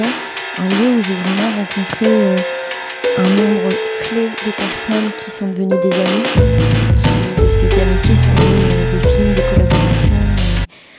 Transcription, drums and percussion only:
0, 0, Header, 1, 3, 480
1, 0, Start_track
1, 0, Key_signature, 0, "minor"
1, 0, Tempo, 666667
1, 749, Time_signature, 4, 2, 24, 8
1, 7674, End_track
2, 0, Start_track
2, 0, Title_t, "Tabla"
2, 5070, Note_on_c, 9, 60, 74
2, 5142, Note_off_c, 9, 60, 0
2, 6023, Note_on_c, 9, 60, 85
2, 6095, Note_off_c, 9, 60, 0
2, 6991, Note_on_c, 9, 60, 82
2, 7063, Note_off_c, 9, 60, 0
2, 7674, End_track
3, 0, Start_track
3, 0, Title_t, "Drums"
3, 25, Note_on_c, 9, 51, 55
3, 34, Note_on_c, 9, 38, 35
3, 97, Note_off_c, 9, 51, 0
3, 106, Note_off_c, 9, 38, 0
3, 265, Note_on_c, 9, 51, 72
3, 337, Note_off_c, 9, 51, 0
3, 404, Note_on_c, 9, 51, 37
3, 476, Note_off_c, 9, 51, 0
3, 506, Note_on_c, 9, 51, 61
3, 516, Note_on_c, 9, 38, 39
3, 578, Note_off_c, 9, 51, 0
3, 588, Note_off_c, 9, 38, 0
3, 748, Note_on_c, 9, 51, 72
3, 820, Note_off_c, 9, 51, 0
3, 896, Note_on_c, 9, 38, 31
3, 968, Note_off_c, 9, 38, 0
3, 988, Note_on_c, 9, 51, 57
3, 998, Note_on_c, 9, 38, 37
3, 1060, Note_off_c, 9, 51, 0
3, 1070, Note_off_c, 9, 38, 0
3, 1230, Note_on_c, 9, 51, 73
3, 1302, Note_off_c, 9, 51, 0
3, 1367, Note_on_c, 9, 51, 39
3, 1439, Note_off_c, 9, 51, 0
3, 1469, Note_on_c, 9, 51, 56
3, 1541, Note_off_c, 9, 51, 0
3, 1709, Note_on_c, 9, 51, 72
3, 1781, Note_off_c, 9, 51, 0
3, 1951, Note_on_c, 9, 51, 58
3, 2023, Note_off_c, 9, 51, 0
3, 2087, Note_on_c, 9, 51, 39
3, 2159, Note_off_c, 9, 51, 0
3, 2188, Note_on_c, 9, 51, 80
3, 2260, Note_off_c, 9, 51, 0
3, 2337, Note_on_c, 9, 38, 43
3, 2409, Note_off_c, 9, 38, 0
3, 2429, Note_on_c, 9, 51, 62
3, 2501, Note_off_c, 9, 51, 0
3, 2667, Note_on_c, 9, 51, 72
3, 2739, Note_off_c, 9, 51, 0
3, 2910, Note_on_c, 9, 51, 59
3, 2982, Note_off_c, 9, 51, 0
3, 3151, Note_on_c, 9, 51, 77
3, 3223, Note_off_c, 9, 51, 0
3, 3299, Note_on_c, 9, 38, 37
3, 3371, Note_off_c, 9, 38, 0
3, 3388, Note_on_c, 9, 51, 65
3, 3460, Note_off_c, 9, 51, 0
3, 3538, Note_on_c, 9, 38, 30
3, 3610, Note_off_c, 9, 38, 0
3, 4260, Note_on_c, 9, 38, 46
3, 4332, Note_off_c, 9, 38, 0
3, 4362, Note_on_c, 9, 38, 68
3, 4434, Note_off_c, 9, 38, 0
3, 4498, Note_on_c, 9, 38, 68
3, 4570, Note_off_c, 9, 38, 0
3, 4589, Note_on_c, 9, 36, 106
3, 4591, Note_on_c, 9, 51, 85
3, 4661, Note_off_c, 9, 36, 0
3, 4663, Note_off_c, 9, 51, 0
3, 4740, Note_on_c, 9, 38, 38
3, 4812, Note_off_c, 9, 38, 0
3, 4831, Note_on_c, 9, 51, 62
3, 4841, Note_on_c, 9, 38, 40
3, 4903, Note_off_c, 9, 51, 0
3, 4913, Note_off_c, 9, 38, 0
3, 4967, Note_on_c, 9, 36, 95
3, 5039, Note_off_c, 9, 36, 0
3, 5067, Note_on_c, 9, 51, 89
3, 5077, Note_on_c, 9, 38, 118
3, 5139, Note_off_c, 9, 51, 0
3, 5149, Note_off_c, 9, 38, 0
3, 5206, Note_on_c, 9, 51, 42
3, 5278, Note_off_c, 9, 51, 0
3, 5309, Note_on_c, 9, 36, 92
3, 5309, Note_on_c, 9, 51, 65
3, 5381, Note_off_c, 9, 36, 0
3, 5381, Note_off_c, 9, 51, 0
3, 5549, Note_on_c, 9, 51, 89
3, 5621, Note_off_c, 9, 51, 0
3, 5785, Note_on_c, 9, 51, 64
3, 5857, Note_off_c, 9, 51, 0
3, 5926, Note_on_c, 9, 51, 45
3, 5998, Note_off_c, 9, 51, 0
3, 6024, Note_on_c, 9, 51, 88
3, 6034, Note_on_c, 9, 38, 113
3, 6096, Note_off_c, 9, 51, 0
3, 6106, Note_off_c, 9, 38, 0
3, 6175, Note_on_c, 9, 38, 45
3, 6247, Note_off_c, 9, 38, 0
3, 6264, Note_on_c, 9, 51, 68
3, 6336, Note_off_c, 9, 51, 0
3, 6504, Note_on_c, 9, 51, 83
3, 6508, Note_on_c, 9, 36, 104
3, 6576, Note_off_c, 9, 51, 0
3, 6580, Note_off_c, 9, 36, 0
3, 6745, Note_on_c, 9, 51, 64
3, 6817, Note_off_c, 9, 51, 0
3, 6886, Note_on_c, 9, 36, 87
3, 6958, Note_off_c, 9, 36, 0
3, 6985, Note_on_c, 9, 51, 91
3, 6995, Note_on_c, 9, 38, 118
3, 7057, Note_off_c, 9, 51, 0
3, 7067, Note_off_c, 9, 38, 0
3, 7137, Note_on_c, 9, 38, 43
3, 7209, Note_off_c, 9, 38, 0
3, 7229, Note_on_c, 9, 36, 95
3, 7230, Note_on_c, 9, 51, 67
3, 7301, Note_off_c, 9, 36, 0
3, 7302, Note_off_c, 9, 51, 0
3, 7470, Note_on_c, 9, 46, 79
3, 7542, Note_off_c, 9, 46, 0
3, 7608, Note_on_c, 9, 51, 44
3, 7674, Note_off_c, 9, 51, 0
3, 7674, End_track
0, 0, End_of_file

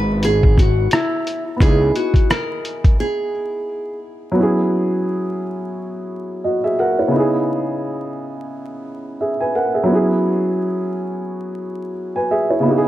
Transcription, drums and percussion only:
0, 0, Header, 1, 2, 480
1, 0, Start_track
1, 0, Tempo, 689655
1, 1119, Time_signature, 4, 2, 24, 8
1, 8958, End_track
2, 0, Start_track
2, 0, Title_t, "Drums"
2, 158, Note_on_c, 9, 42, 74
2, 228, Note_off_c, 9, 42, 0
2, 301, Note_on_c, 9, 36, 86
2, 370, Note_off_c, 9, 36, 0
2, 401, Note_on_c, 9, 36, 78
2, 413, Note_on_c, 9, 42, 59
2, 471, Note_off_c, 9, 36, 0
2, 482, Note_off_c, 9, 42, 0
2, 634, Note_on_c, 9, 42, 74
2, 648, Note_on_c, 9, 37, 108
2, 704, Note_off_c, 9, 42, 0
2, 718, Note_off_c, 9, 37, 0
2, 883, Note_on_c, 9, 42, 64
2, 953, Note_off_c, 9, 42, 0
2, 1116, Note_on_c, 9, 36, 113
2, 1124, Note_on_c, 9, 42, 68
2, 1186, Note_off_c, 9, 36, 0
2, 1193, Note_off_c, 9, 42, 0
2, 1361, Note_on_c, 9, 42, 56
2, 1430, Note_off_c, 9, 42, 0
2, 1488, Note_on_c, 9, 36, 86
2, 1501, Note_on_c, 9, 42, 35
2, 1558, Note_off_c, 9, 36, 0
2, 1571, Note_off_c, 9, 42, 0
2, 1606, Note_on_c, 9, 37, 104
2, 1606, Note_on_c, 9, 42, 60
2, 1676, Note_off_c, 9, 37, 0
2, 1676, Note_off_c, 9, 42, 0
2, 1844, Note_on_c, 9, 42, 57
2, 1913, Note_off_c, 9, 42, 0
2, 1980, Note_on_c, 9, 36, 81
2, 1981, Note_on_c, 9, 42, 31
2, 2049, Note_off_c, 9, 36, 0
2, 2050, Note_off_c, 9, 42, 0
2, 8958, End_track
0, 0, End_of_file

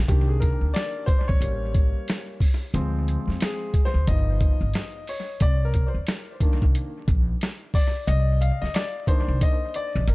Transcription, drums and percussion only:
0, 0, Header, 1, 2, 480
1, 0, Start_track
1, 0, Key_signature, -3, "minor"
1, 0, Tempo, 666667
1, 57, Time_signature, 4, 2, 24, 8
1, 7304, End_track
2, 0, Start_track
2, 0, Title_t, "Drums"
2, 60, Note_on_c, 9, 36, 100
2, 64, Note_on_c, 9, 42, 79
2, 132, Note_off_c, 9, 36, 0
2, 136, Note_off_c, 9, 42, 0
2, 302, Note_on_c, 9, 42, 68
2, 304, Note_on_c, 9, 36, 81
2, 374, Note_off_c, 9, 42, 0
2, 376, Note_off_c, 9, 36, 0
2, 537, Note_on_c, 9, 42, 82
2, 549, Note_on_c, 9, 38, 116
2, 609, Note_off_c, 9, 42, 0
2, 621, Note_off_c, 9, 38, 0
2, 775, Note_on_c, 9, 36, 84
2, 778, Note_on_c, 9, 42, 65
2, 847, Note_off_c, 9, 36, 0
2, 850, Note_off_c, 9, 42, 0
2, 929, Note_on_c, 9, 36, 90
2, 1001, Note_off_c, 9, 36, 0
2, 1020, Note_on_c, 9, 42, 99
2, 1092, Note_off_c, 9, 42, 0
2, 1256, Note_on_c, 9, 42, 69
2, 1257, Note_on_c, 9, 36, 101
2, 1328, Note_off_c, 9, 42, 0
2, 1329, Note_off_c, 9, 36, 0
2, 1497, Note_on_c, 9, 42, 79
2, 1509, Note_on_c, 9, 38, 104
2, 1569, Note_off_c, 9, 42, 0
2, 1581, Note_off_c, 9, 38, 0
2, 1731, Note_on_c, 9, 36, 82
2, 1740, Note_on_c, 9, 46, 47
2, 1803, Note_off_c, 9, 36, 0
2, 1812, Note_off_c, 9, 46, 0
2, 1975, Note_on_c, 9, 42, 84
2, 2047, Note_off_c, 9, 42, 0
2, 2218, Note_on_c, 9, 42, 68
2, 2290, Note_off_c, 9, 42, 0
2, 2375, Note_on_c, 9, 38, 33
2, 2447, Note_off_c, 9, 38, 0
2, 2451, Note_on_c, 9, 42, 90
2, 2463, Note_on_c, 9, 38, 110
2, 2523, Note_off_c, 9, 42, 0
2, 2535, Note_off_c, 9, 38, 0
2, 2691, Note_on_c, 9, 36, 79
2, 2692, Note_on_c, 9, 42, 66
2, 2763, Note_off_c, 9, 36, 0
2, 2764, Note_off_c, 9, 42, 0
2, 2934, Note_on_c, 9, 42, 97
2, 2935, Note_on_c, 9, 36, 92
2, 3006, Note_off_c, 9, 42, 0
2, 3007, Note_off_c, 9, 36, 0
2, 3173, Note_on_c, 9, 36, 109
2, 3173, Note_on_c, 9, 42, 72
2, 3245, Note_off_c, 9, 36, 0
2, 3245, Note_off_c, 9, 42, 0
2, 3409, Note_on_c, 9, 42, 78
2, 3422, Note_on_c, 9, 38, 98
2, 3481, Note_off_c, 9, 42, 0
2, 3494, Note_off_c, 9, 38, 0
2, 3652, Note_on_c, 9, 46, 47
2, 3724, Note_off_c, 9, 46, 0
2, 3889, Note_on_c, 9, 42, 83
2, 3893, Note_on_c, 9, 36, 101
2, 3961, Note_off_c, 9, 42, 0
2, 3965, Note_off_c, 9, 36, 0
2, 4131, Note_on_c, 9, 42, 76
2, 4138, Note_on_c, 9, 36, 82
2, 4203, Note_off_c, 9, 42, 0
2, 4210, Note_off_c, 9, 36, 0
2, 4368, Note_on_c, 9, 42, 92
2, 4380, Note_on_c, 9, 38, 112
2, 4440, Note_off_c, 9, 42, 0
2, 4452, Note_off_c, 9, 38, 0
2, 4611, Note_on_c, 9, 36, 85
2, 4613, Note_on_c, 9, 42, 63
2, 4683, Note_off_c, 9, 36, 0
2, 4685, Note_off_c, 9, 42, 0
2, 4766, Note_on_c, 9, 36, 83
2, 4838, Note_off_c, 9, 36, 0
2, 4859, Note_on_c, 9, 42, 108
2, 4931, Note_off_c, 9, 42, 0
2, 5095, Note_on_c, 9, 36, 98
2, 5096, Note_on_c, 9, 42, 68
2, 5167, Note_off_c, 9, 36, 0
2, 5168, Note_off_c, 9, 42, 0
2, 5337, Note_on_c, 9, 42, 89
2, 5349, Note_on_c, 9, 38, 109
2, 5409, Note_off_c, 9, 42, 0
2, 5421, Note_off_c, 9, 38, 0
2, 5572, Note_on_c, 9, 36, 86
2, 5581, Note_on_c, 9, 46, 47
2, 5644, Note_off_c, 9, 36, 0
2, 5653, Note_off_c, 9, 46, 0
2, 5818, Note_on_c, 9, 42, 85
2, 5890, Note_off_c, 9, 42, 0
2, 6060, Note_on_c, 9, 42, 69
2, 6132, Note_off_c, 9, 42, 0
2, 6219, Note_on_c, 9, 38, 35
2, 6291, Note_off_c, 9, 38, 0
2, 6294, Note_on_c, 9, 42, 97
2, 6307, Note_on_c, 9, 38, 106
2, 6366, Note_off_c, 9, 42, 0
2, 6379, Note_off_c, 9, 38, 0
2, 6532, Note_on_c, 9, 36, 84
2, 6537, Note_on_c, 9, 42, 70
2, 6604, Note_off_c, 9, 36, 0
2, 6609, Note_off_c, 9, 42, 0
2, 6778, Note_on_c, 9, 36, 93
2, 6778, Note_on_c, 9, 42, 100
2, 6850, Note_off_c, 9, 36, 0
2, 6850, Note_off_c, 9, 42, 0
2, 7015, Note_on_c, 9, 42, 78
2, 7087, Note_off_c, 9, 42, 0
2, 7254, Note_on_c, 9, 42, 82
2, 7304, Note_off_c, 9, 42, 0
2, 7304, End_track
0, 0, End_of_file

